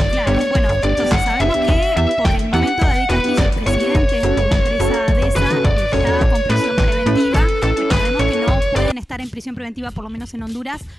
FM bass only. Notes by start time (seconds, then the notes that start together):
0.27 G1
0.69 G1
0.83 G1
1.12 G1
1.40 F#1
1.68 E1
1.97 E2
2.25 E1
2.53 E2
2.82 E1
3.10 E1
3.38 F#1
3.67 G1
3.95 F#1
4.23 F#1
4.37 F#1
4.51 F#1
4.80 F#1
5.22 F#1
5.36 F#1
5.65 F#1
5.93 G1
6.21 A1
6.50 A2
6.78 A1
7.06 A2
7.35 A1
7.63 A1
7.91 G1
8.19 A1
8.48 G1
8.76 G1